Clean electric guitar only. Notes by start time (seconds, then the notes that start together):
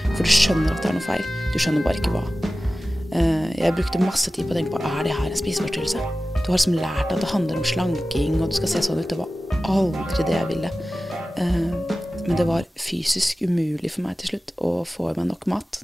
0.44 A3 B3 F#4
0.59 A#3 C4 G4
3.61 C4 F4 G4
4.02 C4 F4 G4
4.80 C4 F4 G4
5.97 C4 D#4 G4
6.76 C4 D#4 G4
9.93 C4 F4 G4
10.33 C4 F4 G4
11.12 C4 F4 G4
12.30 C4 D#4 G4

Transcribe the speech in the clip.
For du skjønner at det er noe feil. Du skjønner bare ikke hva. jeg brukte masse tid på å tenke på er det her en spiseforstyrrelse. Du har liksom lært at det handler om slanking, og du skal se sånn ut. Det var aldri det jeg ville. Uh, men det var fysisk umulig for meg til slutt å få i meg nok mat.